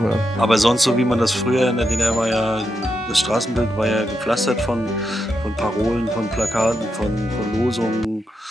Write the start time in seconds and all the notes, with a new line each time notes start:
0.08 G1 C#4 C#5
0.34 G3 B3 D4 G4
0.39 B4
0.58 D2 C#4
0.64 C#5
0.86 G3 B3 D4 G4 D5
1.10 G1 C#4 C#5
1.33 G3 B3 D4 G4
1.58 G3 B3 D4 E4 G4 E5
1.81 D2 D4 D5, kick
2.09 F#3 A3 D4 E4 F#4 E5, snare
2.22 snare
2.32 A1 F#4 F#5, snare
2.60 F#3 A3 D4 F#4 G4 G5, snare
2.74 snare
2.83 D2 F#4 F#5, kick
3.10 F#3 A3 D4 F#4
3.22 snare
3.32 F#3 A3 D4 E4 F#4 E5, snare
3.45 snare
3.54 G1 D4 D5, kick
3.82 G3 B3 D4 D5, snare
3.86 G4
3.96 snare
4.05 D2 C#4 C#5, snare
4.33 G3 B3 B4, snare
4.37 D4 G4
4.48 snare
4.58 G1 D4 D5, kick
4.85 G3 B3 D4 G4, snare
4.97 snare
5.07 G3 B3 D4 G4, snare
5.19 snare
5.28 D2 C#4 C#5, kick
5.57 F#3 A3 D4 F#4 D5, snare
5.71 snare
5.79 A1 C#4 C#5, snare
6.07 F#3 A3 D4 F#4 D5, snare
6.21 snare
6.30 D2 E4 E5, kick
6.57 F#3 A3 D4 F#4 D5, snare
6.71 snare
6.79 F#3 A3 D4 F#4 C#5, snare
6.84 C#4
6.91 snare
7.01 B1 B4, kick
7.06 B3
7.16 snare
7.28 F#3 B3 D4 F#4, snare
7.41 snare
7.52 F#2, snare
7.79 F#3 B3 D4 F#4, snare
7.91 snare